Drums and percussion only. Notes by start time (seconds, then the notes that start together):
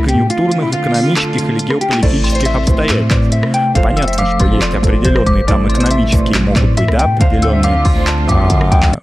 0.08 closed hi-hat
0.30 closed hi-hat
0.51 closed hi-hat
0.72 closed hi-hat
0.94 open hi-hat
1.16 clap, closed hi-hat
1.38 closed hi-hat
1.59 closed hi-hat
1.70 cross-stick
1.81 closed hi-hat
1.92 clap
2.03 kick, closed hi-hat, crash
2.24 closed hi-hat
2.30 closed hi-hat
2.35 closed hi-hat
2.40 closed hi-hat
2.45 closed hi-hat
2.67 kick, closed hi-hat
2.89 clap, closed hi-hat
3.10 kick, clap, closed hi-hat
3.32 closed hi-hat
3.43 cross-stick
3.54 closed hi-hat
3.75 kick, closed hi-hat
3.97 closed hi-hat
4.02 closed hi-hat
4.08 closed hi-hat
4.13 closed hi-hat
4.18 closed hi-hat
4.40 kick, closed hi-hat
4.62 clap, closed hi-hat
4.83 kick, closed hi-hat
5.05 kick, closed hi-hat
5.16 cross-stick
5.26 kick, closed hi-hat
5.48 kick, closed hi-hat
5.70 closed hi-hat
5.75 closed hi-hat
5.80 closed hi-hat
5.86 closed hi-hat
5.91 closed hi-hat
6.12 kick, closed hi-hat
6.34 clap, closed hi-hat
6.56 kick, clap, closed hi-hat
6.77 closed hi-hat
6.88 cross-stick
6.99 closed hi-hat
7.21 kick, closed hi-hat
7.42 closed hi-hat
7.63 closed hi-hat
7.85 kick, open hi-hat
8.07 clap, closed hi-hat
8.28 kick, closed hi-hat
8.50 kick, closed hi-hat
8.61 cross-stick
8.72 kick, closed hi-hat
8.82 kick, clap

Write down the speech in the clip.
конъюнктурных, экономических или геополитических обстоятельств. Понятно, что есть определенные там экономические могут быть, да, определенные а,